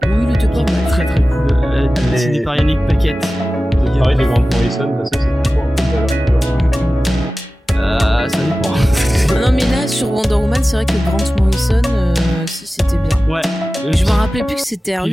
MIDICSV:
0, 0, Header, 1, 5, 480
1, 0, Start_track
1, 0, Key_signature, 4, "minor"
1, 0, Tempo, 638298
1, 24, Time_signature, 4, 2, 24, 8
1, 11007, End_track
2, 0, Start_track
2, 0, Title_t, "Upright piano"
2, 0, Program_c, 0, 0
2, 22, Note_on_c, 0, 73, 107
2, 28, Note_on_c, 0, 61, 81
2, 474, Note_off_c, 0, 73, 0
2, 477, Note_off_c, 0, 61, 0
2, 503, Note_on_c, 0, 76, 72
2, 509, Note_on_c, 0, 64, 59
2, 627, Note_off_c, 0, 76, 0
2, 630, Note_off_c, 0, 64, 0
2, 642, Note_on_c, 0, 76, 78
2, 648, Note_on_c, 0, 64, 59
2, 735, Note_off_c, 0, 76, 0
2, 738, Note_off_c, 0, 64, 0
2, 746, Note_on_c, 0, 73, 72
2, 752, Note_on_c, 0, 61, 60
2, 961, Note_off_c, 0, 73, 0
2, 965, Note_off_c, 0, 61, 0
2, 987, Note_on_c, 0, 71, 68
2, 993, Note_on_c, 0, 59, 59
2, 1202, Note_off_c, 0, 71, 0
2, 1205, Note_off_c, 0, 59, 0
2, 1223, Note_on_c, 0, 73, 88
2, 1229, Note_on_c, 0, 61, 65
2, 1578, Note_off_c, 0, 73, 0
2, 1581, Note_off_c, 0, 61, 0
2, 1942, Note_on_c, 0, 73, 107
2, 1948, Note_on_c, 0, 61, 81
2, 2394, Note_off_c, 0, 73, 0
2, 2397, Note_off_c, 0, 61, 0
2, 2422, Note_on_c, 0, 76, 70
2, 2428, Note_on_c, 0, 64, 59
2, 2545, Note_off_c, 0, 76, 0
2, 2550, Note_off_c, 0, 64, 0
2, 2556, Note_on_c, 0, 76, 78
2, 2562, Note_on_c, 0, 64, 56
2, 2651, Note_off_c, 0, 76, 0
2, 2655, Note_off_c, 0, 64, 0
2, 2660, Note_on_c, 0, 73, 76
2, 2666, Note_on_c, 0, 61, 59
2, 2878, Note_off_c, 0, 73, 0
2, 2881, Note_off_c, 0, 61, 0
2, 2900, Note_on_c, 0, 71, 71
2, 2906, Note_on_c, 0, 59, 53
2, 3118, Note_off_c, 0, 71, 0
2, 3121, Note_off_c, 0, 59, 0
2, 3149, Note_on_c, 0, 73, 81
2, 3155, Note_on_c, 0, 61, 66
2, 3501, Note_off_c, 0, 73, 0
2, 3504, Note_off_c, 0, 61, 0
2, 3864, Note_on_c, 0, 73, 105
2, 3869, Note_on_c, 0, 61, 80
2, 4315, Note_off_c, 0, 73, 0
2, 4318, Note_off_c, 0, 61, 0
2, 4345, Note_on_c, 0, 76, 72
2, 4352, Note_on_c, 0, 64, 54
2, 4468, Note_off_c, 0, 76, 0
2, 4472, Note_off_c, 0, 64, 0
2, 4491, Note_on_c, 0, 76, 81
2, 4498, Note_on_c, 0, 64, 65
2, 4580, Note_off_c, 0, 76, 0
2, 4583, Note_off_c, 0, 64, 0
2, 4588, Note_on_c, 0, 73, 81
2, 4594, Note_on_c, 0, 61, 62
2, 4802, Note_off_c, 0, 73, 0
2, 4806, Note_off_c, 0, 61, 0
2, 4829, Note_on_c, 0, 71, 70
2, 4836, Note_on_c, 0, 59, 56
2, 5043, Note_off_c, 0, 71, 0
2, 5047, Note_off_c, 0, 59, 0
2, 5052, Note_on_c, 0, 73, 87
2, 5058, Note_on_c, 0, 61, 61
2, 5412, Note_off_c, 0, 73, 0
2, 5415, Note_off_c, 0, 61, 0
2, 5787, Note_on_c, 0, 73, 95
2, 5793, Note_on_c, 0, 61, 79
2, 6237, Note_off_c, 0, 73, 0
2, 6240, Note_off_c, 0, 61, 0
2, 6269, Note_on_c, 0, 76, 79
2, 6276, Note_on_c, 0, 64, 59
2, 6388, Note_off_c, 0, 76, 0
2, 6393, Note_off_c, 0, 64, 0
2, 6399, Note_on_c, 0, 76, 76
2, 6404, Note_on_c, 0, 64, 62
2, 6493, Note_off_c, 0, 76, 0
2, 6496, Note_off_c, 0, 64, 0
2, 6508, Note_on_c, 0, 73, 74
2, 6514, Note_on_c, 0, 61, 58
2, 6722, Note_off_c, 0, 73, 0
2, 6726, Note_off_c, 0, 61, 0
2, 6743, Note_on_c, 0, 71, 70
2, 6749, Note_on_c, 0, 59, 57
2, 6960, Note_off_c, 0, 71, 0
2, 6963, Note_off_c, 0, 59, 0
2, 6988, Note_on_c, 0, 73, 80
2, 6993, Note_on_c, 0, 61, 58
2, 7340, Note_off_c, 0, 73, 0
2, 7343, Note_off_c, 0, 61, 0
2, 7701, Note_on_c, 0, 73, 107
2, 7707, Note_on_c, 0, 61, 80
2, 8154, Note_off_c, 0, 73, 0
2, 8157, Note_off_c, 0, 61, 0
2, 8184, Note_on_c, 0, 76, 74
2, 8190, Note_on_c, 0, 64, 59
2, 8307, Note_off_c, 0, 76, 0
2, 8311, Note_off_c, 0, 64, 0
2, 8322, Note_on_c, 0, 76, 77
2, 8329, Note_on_c, 0, 64, 60
2, 8415, Note_off_c, 0, 76, 0
2, 8418, Note_off_c, 0, 64, 0
2, 8426, Note_on_c, 0, 73, 74
2, 8432, Note_on_c, 0, 61, 59
2, 8642, Note_off_c, 0, 73, 0
2, 8645, Note_off_c, 0, 61, 0
2, 8667, Note_on_c, 0, 71, 67
2, 8673, Note_on_c, 0, 59, 59
2, 8882, Note_off_c, 0, 71, 0
2, 8885, Note_off_c, 0, 59, 0
2, 8904, Note_on_c, 0, 73, 88
2, 8910, Note_on_c, 0, 61, 64
2, 9258, Note_off_c, 0, 73, 0
2, 9261, Note_off_c, 0, 61, 0
2, 9622, Note_on_c, 0, 73, 105
2, 9628, Note_on_c, 0, 61, 82
2, 10074, Note_off_c, 0, 73, 0
2, 10077, Note_off_c, 0, 61, 0
2, 10103, Note_on_c, 0, 76, 70
2, 10109, Note_on_c, 0, 64, 55
2, 10225, Note_off_c, 0, 76, 0
2, 10230, Note_off_c, 0, 64, 0
2, 10236, Note_on_c, 0, 76, 77
2, 10242, Note_on_c, 0, 64, 58
2, 10331, Note_off_c, 0, 76, 0
2, 10334, Note_off_c, 0, 64, 0
2, 10339, Note_on_c, 0, 73, 76
2, 10345, Note_on_c, 0, 61, 56
2, 10557, Note_off_c, 0, 73, 0
2, 10561, Note_off_c, 0, 61, 0
2, 10579, Note_on_c, 0, 71, 69
2, 10584, Note_on_c, 0, 59, 57
2, 10797, Note_off_c, 0, 71, 0
2, 10800, Note_off_c, 0, 59, 0
2, 10826, Note_on_c, 0, 73, 83
2, 10832, Note_on_c, 0, 61, 64
2, 11007, Note_off_c, 0, 61, 0
2, 11007, Note_off_c, 0, 73, 0
2, 11007, End_track
3, 0, Start_track
3, 0, Title_t, "Tonewheel organ"
3, 0, Program_c, 1, 16
3, 9, Note_on_c, 1, 49, 89
3, 14, Note_on_c, 1, 59, 86
3, 19, Note_on_c, 1, 63, 84
3, 24, Note_on_c, 1, 64, 81
3, 29, Note_on_c, 1, 68, 97
3, 236, Note_off_c, 1, 49, 0
3, 241, Note_off_c, 1, 59, 0
3, 245, Note_off_c, 1, 63, 0
3, 245, Note_on_c, 1, 49, 93
3, 248, Note_off_c, 1, 64, 0
3, 250, Note_off_c, 1, 68, 0
3, 250, Note_on_c, 1, 59, 81
3, 254, Note_on_c, 1, 63, 85
3, 259, Note_on_c, 1, 64, 86
3, 264, Note_on_c, 1, 68, 103
3, 701, Note_off_c, 1, 49, 0
3, 704, Note_off_c, 1, 59, 0
3, 706, Note_off_c, 1, 63, 0
3, 709, Note_off_c, 1, 64, 0
3, 711, Note_off_c, 1, 68, 0
3, 745, Note_on_c, 1, 49, 88
3, 750, Note_on_c, 1, 59, 80
3, 754, Note_on_c, 1, 63, 81
3, 759, Note_on_c, 1, 64, 89
3, 764, Note_on_c, 1, 68, 101
3, 1638, Note_off_c, 1, 49, 0
3, 1641, Note_off_c, 1, 59, 0
3, 1643, Note_off_c, 1, 63, 0
3, 1646, Note_off_c, 1, 64, 0
3, 1648, Note_off_c, 1, 68, 0
3, 1939, Note_on_c, 1, 42, 97
3, 1943, Note_on_c, 1, 57, 87
3, 1949, Note_on_c, 1, 61, 81
3, 1953, Note_on_c, 1, 64, 83
3, 1958, Note_on_c, 1, 68, 104
3, 2285, Note_off_c, 1, 42, 0
3, 2288, Note_off_c, 1, 57, 0
3, 2290, Note_off_c, 1, 61, 0
3, 2293, Note_off_c, 1, 64, 0
3, 2295, Note_off_c, 1, 68, 0
3, 2305, Note_on_c, 1, 42, 100
3, 2310, Note_on_c, 1, 57, 90
3, 2315, Note_on_c, 1, 61, 83
3, 2320, Note_on_c, 1, 64, 87
3, 2325, Note_on_c, 1, 68, 98
3, 2410, Note_off_c, 1, 42, 0
3, 2414, Note_off_c, 1, 57, 0
3, 2419, Note_off_c, 1, 61, 0
3, 2419, Note_on_c, 1, 42, 93
3, 2423, Note_on_c, 1, 57, 97
3, 2424, Note_off_c, 1, 64, 0
3, 2428, Note_on_c, 1, 61, 86
3, 2429, Note_off_c, 1, 68, 0
3, 2433, Note_on_c, 1, 64, 90
3, 2438, Note_on_c, 1, 68, 98
3, 2881, Note_off_c, 1, 57, 0
3, 2885, Note_on_c, 1, 47, 94
3, 2887, Note_off_c, 1, 61, 0
3, 2890, Note_on_c, 1, 57, 84
3, 2891, Note_off_c, 1, 64, 0
3, 2896, Note_on_c, 1, 61, 87
3, 2900, Note_on_c, 1, 64, 85
3, 2902, Note_off_c, 1, 42, 0
3, 2905, Note_on_c, 1, 66, 101
3, 2911, Note_off_c, 1, 68, 0
3, 3118, Note_off_c, 1, 47, 0
3, 3121, Note_off_c, 1, 57, 0
3, 3123, Note_off_c, 1, 61, 0
3, 3126, Note_off_c, 1, 64, 0
3, 3128, Note_off_c, 1, 66, 0
3, 3138, Note_on_c, 1, 47, 98
3, 3144, Note_on_c, 1, 57, 80
3, 3148, Note_on_c, 1, 61, 85
3, 3153, Note_on_c, 1, 64, 79
3, 3158, Note_on_c, 1, 66, 94
3, 3812, Note_off_c, 1, 47, 0
3, 3815, Note_off_c, 1, 57, 0
3, 3817, Note_off_c, 1, 61, 0
3, 3819, Note_off_c, 1, 64, 0
3, 3822, Note_off_c, 1, 66, 0
3, 3848, Note_on_c, 1, 49, 89
3, 3854, Note_on_c, 1, 59, 82
3, 3858, Note_on_c, 1, 63, 82
3, 3863, Note_on_c, 1, 64, 81
3, 3868, Note_on_c, 1, 68, 95
3, 4074, Note_off_c, 1, 49, 0
3, 4079, Note_off_c, 1, 59, 0
3, 4083, Note_on_c, 1, 49, 91
3, 4084, Note_off_c, 1, 63, 0
3, 4087, Note_off_c, 1, 64, 0
3, 4088, Note_on_c, 1, 59, 79
3, 4090, Note_off_c, 1, 68, 0
3, 4093, Note_on_c, 1, 63, 85
3, 4098, Note_on_c, 1, 64, 81
3, 4103, Note_on_c, 1, 68, 100
3, 4541, Note_off_c, 1, 49, 0
3, 4543, Note_off_c, 1, 59, 0
3, 4546, Note_off_c, 1, 63, 0
3, 4548, Note_off_c, 1, 64, 0
3, 4551, Note_off_c, 1, 68, 0
3, 4585, Note_on_c, 1, 49, 87
3, 4590, Note_on_c, 1, 59, 81
3, 4595, Note_on_c, 1, 63, 80
3, 4600, Note_on_c, 1, 64, 90
3, 4605, Note_on_c, 1, 68, 102
3, 5478, Note_off_c, 1, 49, 0
3, 5481, Note_off_c, 1, 59, 0
3, 5483, Note_off_c, 1, 63, 0
3, 5486, Note_off_c, 1, 64, 0
3, 5488, Note_off_c, 1, 68, 0
3, 5778, Note_on_c, 1, 42, 96
3, 5783, Note_on_c, 1, 57, 87
3, 5788, Note_on_c, 1, 61, 81
3, 5793, Note_on_c, 1, 64, 81
3, 5798, Note_on_c, 1, 68, 104
3, 6125, Note_off_c, 1, 42, 0
3, 6128, Note_off_c, 1, 57, 0
3, 6130, Note_off_c, 1, 61, 0
3, 6133, Note_off_c, 1, 64, 0
3, 6135, Note_off_c, 1, 68, 0
3, 6145, Note_on_c, 1, 42, 97
3, 6150, Note_on_c, 1, 57, 86
3, 6155, Note_on_c, 1, 61, 82
3, 6160, Note_on_c, 1, 64, 86
3, 6165, Note_on_c, 1, 68, 100
3, 6248, Note_off_c, 1, 42, 0
3, 6254, Note_off_c, 1, 57, 0
3, 6257, Note_on_c, 1, 42, 89
3, 6259, Note_off_c, 1, 61, 0
3, 6263, Note_on_c, 1, 57, 95
3, 6264, Note_off_c, 1, 64, 0
3, 6268, Note_on_c, 1, 61, 85
3, 6269, Note_off_c, 1, 68, 0
3, 6273, Note_on_c, 1, 64, 86
3, 6278, Note_on_c, 1, 68, 99
3, 6721, Note_off_c, 1, 57, 0
3, 6726, Note_off_c, 1, 61, 0
3, 6726, Note_on_c, 1, 47, 93
3, 6730, Note_on_c, 1, 57, 86
3, 6731, Note_off_c, 1, 64, 0
3, 6735, Note_on_c, 1, 61, 89
3, 6740, Note_on_c, 1, 64, 83
3, 6741, Note_off_c, 1, 42, 0
3, 6745, Note_on_c, 1, 66, 98
3, 6751, Note_off_c, 1, 68, 0
3, 6958, Note_off_c, 1, 47, 0
3, 6961, Note_off_c, 1, 57, 0
3, 6963, Note_off_c, 1, 61, 0
3, 6966, Note_off_c, 1, 64, 0
3, 6968, Note_off_c, 1, 66, 0
3, 6978, Note_on_c, 1, 47, 100
3, 6983, Note_on_c, 1, 57, 85
3, 6988, Note_on_c, 1, 61, 87
3, 6993, Note_on_c, 1, 64, 84
3, 6998, Note_on_c, 1, 66, 94
3, 7652, Note_off_c, 1, 47, 0
3, 7654, Note_off_c, 1, 57, 0
3, 7657, Note_off_c, 1, 61, 0
3, 7659, Note_off_c, 1, 64, 0
3, 7662, Note_off_c, 1, 66, 0
3, 11007, End_track
4, 0, Start_track
4, 0, Title_t, "Fretless electric bass"
4, 0, Program_c, 2, 35
4, 25, Note_on_c, 2, 37, 109
4, 851, Note_off_c, 2, 37, 0
4, 879, Note_on_c, 2, 35, 89
4, 1570, Note_off_c, 2, 35, 0
4, 1946, Note_on_c, 2, 30, 98
4, 2128, Note_off_c, 2, 30, 0
4, 2184, Note_on_c, 2, 32, 93
4, 2288, Note_off_c, 2, 32, 0
4, 2799, Note_on_c, 2, 30, 86
4, 2879, Note_off_c, 2, 30, 0
4, 2907, Note_on_c, 2, 35, 105
4, 3194, Note_off_c, 2, 35, 0
4, 3279, Note_on_c, 2, 33, 87
4, 3463, Note_off_c, 2, 33, 0
4, 3865, Note_on_c, 2, 37, 105
4, 4691, Note_off_c, 2, 37, 0
4, 4719, Note_on_c, 2, 35, 90
4, 5410, Note_off_c, 2, 35, 0
4, 5785, Note_on_c, 2, 30, 102
4, 5968, Note_off_c, 2, 30, 0
4, 6023, Note_on_c, 2, 32, 92
4, 6128, Note_off_c, 2, 32, 0
4, 6638, Note_on_c, 2, 30, 91
4, 6718, Note_off_c, 2, 30, 0
4, 6746, Note_on_c, 2, 35, 104
4, 7033, Note_off_c, 2, 35, 0
4, 7119, Note_on_c, 2, 33, 89
4, 7303, Note_off_c, 2, 33, 0
4, 7705, Note_on_c, 2, 37, 110
4, 8531, Note_off_c, 2, 37, 0
4, 8558, Note_on_c, 2, 35, 89
4, 9249, Note_off_c, 2, 35, 0
4, 9625, Note_on_c, 2, 30, 102
4, 9808, Note_off_c, 2, 30, 0
4, 9863, Note_on_c, 2, 32, 90
4, 9968, Note_off_c, 2, 32, 0
4, 10479, Note_on_c, 2, 30, 88
4, 10558, Note_off_c, 2, 30, 0
4, 11007, End_track
5, 0, Start_track
5, 0, Title_t, "Drums"
5, 24, Note_on_c, 9, 36, 116
5, 99, Note_off_c, 9, 36, 0
5, 262, Note_on_c, 9, 36, 92
5, 337, Note_off_c, 9, 36, 0
5, 508, Note_on_c, 9, 38, 115
5, 583, Note_off_c, 9, 38, 0
5, 878, Note_on_c, 9, 36, 87
5, 953, Note_off_c, 9, 36, 0
5, 1122, Note_on_c, 9, 36, 88
5, 1198, Note_off_c, 9, 36, 0
5, 1475, Note_on_c, 9, 38, 112
5, 1551, Note_off_c, 9, 38, 0
5, 1944, Note_on_c, 9, 36, 119
5, 2020, Note_off_c, 9, 36, 0
5, 2182, Note_on_c, 9, 36, 95
5, 2258, Note_off_c, 9, 36, 0
5, 2428, Note_on_c, 9, 38, 116
5, 2503, Note_off_c, 9, 38, 0
5, 2798, Note_on_c, 9, 36, 89
5, 2873, Note_off_c, 9, 36, 0
5, 3043, Note_on_c, 9, 36, 85
5, 3118, Note_off_c, 9, 36, 0
5, 3278, Note_on_c, 9, 36, 98
5, 3354, Note_off_c, 9, 36, 0
5, 3396, Note_on_c, 9, 38, 109
5, 3471, Note_off_c, 9, 38, 0
5, 3860, Note_on_c, 9, 42, 98
5, 3863, Note_on_c, 9, 82, 78
5, 3864, Note_on_c, 9, 36, 124
5, 3936, Note_off_c, 9, 42, 0
5, 3938, Note_off_c, 9, 82, 0
5, 3940, Note_off_c, 9, 36, 0
5, 4096, Note_on_c, 9, 42, 81
5, 4102, Note_on_c, 9, 36, 95
5, 4106, Note_on_c, 9, 76, 80
5, 4106, Note_on_c, 9, 82, 59
5, 4171, Note_off_c, 9, 42, 0
5, 4178, Note_off_c, 9, 36, 0
5, 4181, Note_off_c, 9, 76, 0
5, 4181, Note_off_c, 9, 82, 0
5, 4339, Note_on_c, 9, 82, 71
5, 4344, Note_on_c, 9, 42, 90
5, 4348, Note_on_c, 9, 38, 117
5, 4414, Note_off_c, 9, 82, 0
5, 4420, Note_off_c, 9, 42, 0
5, 4423, Note_off_c, 9, 38, 0
5, 4576, Note_on_c, 9, 42, 66
5, 4583, Note_on_c, 9, 82, 43
5, 4651, Note_off_c, 9, 42, 0
5, 4658, Note_off_c, 9, 82, 0
5, 4717, Note_on_c, 9, 36, 86
5, 4793, Note_off_c, 9, 36, 0
5, 4825, Note_on_c, 9, 82, 63
5, 4827, Note_on_c, 9, 42, 91
5, 4900, Note_off_c, 9, 82, 0
5, 4903, Note_off_c, 9, 42, 0
5, 4962, Note_on_c, 9, 36, 87
5, 5037, Note_off_c, 9, 36, 0
5, 5062, Note_on_c, 9, 76, 73
5, 5062, Note_on_c, 9, 82, 53
5, 5063, Note_on_c, 9, 42, 63
5, 5137, Note_off_c, 9, 76, 0
5, 5137, Note_off_c, 9, 82, 0
5, 5138, Note_off_c, 9, 42, 0
5, 5301, Note_on_c, 9, 82, 63
5, 5302, Note_on_c, 9, 42, 91
5, 5315, Note_on_c, 9, 38, 109
5, 5376, Note_off_c, 9, 82, 0
5, 5377, Note_off_c, 9, 42, 0
5, 5390, Note_off_c, 9, 38, 0
5, 5541, Note_on_c, 9, 42, 75
5, 5551, Note_on_c, 9, 82, 52
5, 5616, Note_off_c, 9, 42, 0
5, 5626, Note_off_c, 9, 82, 0
5, 5780, Note_on_c, 9, 42, 97
5, 5782, Note_on_c, 9, 82, 77
5, 5784, Note_on_c, 9, 36, 122
5, 5855, Note_off_c, 9, 42, 0
5, 5858, Note_off_c, 9, 82, 0
5, 5859, Note_off_c, 9, 36, 0
5, 6015, Note_on_c, 9, 42, 84
5, 6022, Note_on_c, 9, 36, 92
5, 6025, Note_on_c, 9, 76, 82
5, 6025, Note_on_c, 9, 82, 57
5, 6090, Note_off_c, 9, 42, 0
5, 6097, Note_off_c, 9, 36, 0
5, 6101, Note_off_c, 9, 76, 0
5, 6101, Note_off_c, 9, 82, 0
5, 6259, Note_on_c, 9, 82, 75
5, 6263, Note_on_c, 9, 42, 89
5, 6267, Note_on_c, 9, 38, 118
5, 6334, Note_off_c, 9, 82, 0
5, 6339, Note_off_c, 9, 42, 0
5, 6342, Note_off_c, 9, 38, 0
5, 6495, Note_on_c, 9, 42, 65
5, 6503, Note_on_c, 9, 82, 44
5, 6570, Note_off_c, 9, 42, 0
5, 6578, Note_off_c, 9, 82, 0
5, 6637, Note_on_c, 9, 36, 85
5, 6712, Note_off_c, 9, 36, 0
5, 6745, Note_on_c, 9, 82, 62
5, 6747, Note_on_c, 9, 42, 93
5, 6820, Note_off_c, 9, 82, 0
5, 6822, Note_off_c, 9, 42, 0
5, 6882, Note_on_c, 9, 36, 85
5, 6957, Note_off_c, 9, 36, 0
5, 6982, Note_on_c, 9, 42, 64
5, 6983, Note_on_c, 9, 76, 75
5, 6983, Note_on_c, 9, 82, 54
5, 7058, Note_off_c, 9, 42, 0
5, 7058, Note_off_c, 9, 76, 0
5, 7058, Note_off_c, 9, 82, 0
5, 7117, Note_on_c, 9, 36, 96
5, 7193, Note_off_c, 9, 36, 0
5, 7220, Note_on_c, 9, 82, 65
5, 7221, Note_on_c, 9, 42, 88
5, 7234, Note_on_c, 9, 38, 110
5, 7295, Note_off_c, 9, 82, 0
5, 7296, Note_off_c, 9, 42, 0
5, 7309, Note_off_c, 9, 38, 0
5, 7460, Note_on_c, 9, 42, 78
5, 7472, Note_on_c, 9, 82, 52
5, 7535, Note_off_c, 9, 42, 0
5, 7547, Note_off_c, 9, 82, 0
5, 7699, Note_on_c, 9, 42, 98
5, 7702, Note_on_c, 9, 82, 80
5, 7703, Note_on_c, 9, 36, 121
5, 7774, Note_off_c, 9, 42, 0
5, 7777, Note_off_c, 9, 82, 0
5, 7779, Note_off_c, 9, 36, 0
5, 7935, Note_on_c, 9, 42, 82
5, 7942, Note_on_c, 9, 36, 93
5, 7945, Note_on_c, 9, 76, 85
5, 7945, Note_on_c, 9, 82, 58
5, 8010, Note_off_c, 9, 42, 0
5, 8017, Note_off_c, 9, 36, 0
5, 8020, Note_off_c, 9, 76, 0
5, 8020, Note_off_c, 9, 82, 0
5, 8179, Note_on_c, 9, 82, 72
5, 8183, Note_on_c, 9, 42, 87
5, 8187, Note_on_c, 9, 38, 121
5, 8254, Note_off_c, 9, 82, 0
5, 8258, Note_off_c, 9, 42, 0
5, 8262, Note_off_c, 9, 38, 0
5, 8415, Note_on_c, 9, 42, 69
5, 8423, Note_on_c, 9, 82, 43
5, 8490, Note_off_c, 9, 42, 0
5, 8498, Note_off_c, 9, 82, 0
5, 8557, Note_on_c, 9, 36, 89
5, 8632, Note_off_c, 9, 36, 0
5, 8665, Note_on_c, 9, 82, 62
5, 8667, Note_on_c, 9, 42, 92
5, 8740, Note_off_c, 9, 82, 0
5, 8742, Note_off_c, 9, 42, 0
5, 8802, Note_on_c, 9, 36, 86
5, 8877, Note_off_c, 9, 36, 0
5, 8903, Note_on_c, 9, 42, 67
5, 8903, Note_on_c, 9, 76, 74
5, 8903, Note_on_c, 9, 82, 53
5, 8978, Note_off_c, 9, 76, 0
5, 8978, Note_off_c, 9, 82, 0
5, 8979, Note_off_c, 9, 42, 0
5, 9140, Note_on_c, 9, 82, 61
5, 9142, Note_on_c, 9, 42, 88
5, 9155, Note_on_c, 9, 38, 112
5, 9215, Note_off_c, 9, 82, 0
5, 9217, Note_off_c, 9, 42, 0
5, 9230, Note_off_c, 9, 38, 0
5, 9381, Note_on_c, 9, 42, 79
5, 9392, Note_on_c, 9, 82, 52
5, 9456, Note_off_c, 9, 42, 0
5, 9468, Note_off_c, 9, 82, 0
5, 9620, Note_on_c, 9, 42, 100
5, 9623, Note_on_c, 9, 82, 79
5, 9624, Note_on_c, 9, 36, 125
5, 9695, Note_off_c, 9, 42, 0
5, 9698, Note_off_c, 9, 82, 0
5, 9699, Note_off_c, 9, 36, 0
5, 9856, Note_on_c, 9, 42, 80
5, 9862, Note_on_c, 9, 36, 90
5, 9865, Note_on_c, 9, 76, 83
5, 9865, Note_on_c, 9, 82, 59
5, 9931, Note_off_c, 9, 42, 0
5, 9937, Note_off_c, 9, 36, 0
5, 9940, Note_off_c, 9, 76, 0
5, 9940, Note_off_c, 9, 82, 0
5, 10099, Note_on_c, 9, 82, 73
5, 10104, Note_on_c, 9, 42, 87
5, 10108, Note_on_c, 9, 38, 119
5, 10174, Note_off_c, 9, 82, 0
5, 10179, Note_off_c, 9, 42, 0
5, 10183, Note_off_c, 9, 38, 0
5, 10335, Note_on_c, 9, 42, 67
5, 10344, Note_on_c, 9, 82, 45
5, 10411, Note_off_c, 9, 42, 0
5, 10419, Note_off_c, 9, 82, 0
5, 10477, Note_on_c, 9, 42, 54
5, 10478, Note_on_c, 9, 36, 88
5, 10552, Note_off_c, 9, 42, 0
5, 10553, Note_off_c, 9, 36, 0
5, 10584, Note_on_c, 9, 36, 110
5, 10590, Note_on_c, 9, 38, 95
5, 10660, Note_off_c, 9, 36, 0
5, 10665, Note_off_c, 9, 38, 0
5, 11007, End_track
0, 0, End_of_file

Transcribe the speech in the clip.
Oui, il était pas mal. Très très cool. Euh, Elle dessiné est- par Yannick Paquette. Le travail de Grant Morrison, de toute façon, c'est toujours un peu une valeur sûre. hein. Mm, mm. Euh, ça dépend. Ah non, mais là, sur Wonder Woman, c'est vrai que Grant Morrison, euh, si, c'était bien. ouais. Euh, je me rappelais plus que c'était Erwin.